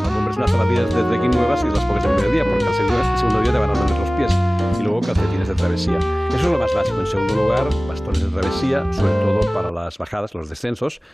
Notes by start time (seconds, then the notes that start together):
0.04 G#2 F#4, kick, crash
0.36 G#4
0.47 F#2, hi-hat pedal, ride
0.52 A#4
0.75 A#3 D#4 G#4 C#5, ride
0.89 F2, ride
0.93 F#4
1.18 A#3 D#4 G#4 C#5
1.31 D#2 F4, ride
1.61 D#4, kick
1.74 B1 F4, hi-hat pedal, ride
2.03 G#3 C#4 F#4 B4 C#5, kick, ride
2.16 A#1 B4, hi-hat pedal, ride
2.45 G#3 C#4 F#4 B4
2.59 G#1 A#4, ride
2.88 F#4, kick, crash
3.02 B1, hi-hat pedal
3.30 ride
3.44 C#2 G#4, ride
3.73 C4 F4 F#4 A#4 D5, snare
3.86 D2 F4, ride
4.29 F#2, hi-hat pedal, ride
4.59 C4 F4 A#4 D5, ride
4.71 A#2, hi-hat pedal
4.87 high tom
5.01 snare
5.15 G2 G3 C4 F4 A4, kick, crash
5.43 kick
5.56 F2 A#3 D#4 A4, hi-hat pedal, ride
5.60 C5
5.86 G4, kick
6.00 D#2, ride
6.29 snare
6.42 D2, ride
6.48 C5
6.72 ride
6.85 A#1, ride
6.91 A4
7.00 G1
7.14 F1 A#4
7.27 C2, hi-hat pedal, ride
7.34 C5
7.56 G3 C4 F4 A4, ride
7.70 D2, ride
8.12 D#2, hi-hat pedal, ride
8.41 G3 C4 F4 G4 A4, ride
8.55 F2, snare
8.85 kick
8.98 G2 A3 D4 G4 A#4, ride
9.04 C5
9.41 A2, ride
9.47 A4